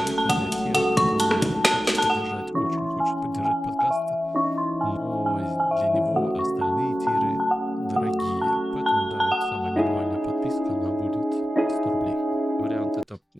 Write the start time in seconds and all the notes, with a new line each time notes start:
Already playing: C#2 C#3 F#3 A3 C#4 F#4 A4 A5
0.07 closed hi-hat
0.18 A5
0.29 C#2 F#5, kick, closed hi-hat
0.52 closed hi-hat
0.74 C#3 A3 D#4 F#4 A4 F#5, closed hi-hat
0.97 C#2 C#6, kick, closed hi-hat
1.20 A5, closed hi-hat
1.31 cross-stick
1.42 C#2, kick, closed hi-hat
1.64 A5, snare, closed hi-hat
1.87 snare, closed hi-hat
1.95 A5, closed hi-hat
2.02 closed hi-hat
2.10 F#5
2.54 E3 C#4 E4 C#6
2.78 C6
3.00 G#5
3.45 G#5
3.79 G#5
3.90 E5
4.34 C#4 D#4 E4 C5 C#6
4.58 C6
4.81 G#5
5.26 G#5
5.60 G#5
5.71 E5
5.93 D#3 C#4 E4
6.14 C#3 F#3 A3 C#4 F#4 F#5
6.39 C#6
6.61 A5
7.07 A5
7.40 A5
7.51 F#5
7.96 C#3 A3 F#4 F#5
8.19 C#6
8.41 A5
8.86 A5
9.20 A5
9.32 F#5
9.76 C#4 D#4 E4 G#4
11.56 C#4 D#4 E4 G#4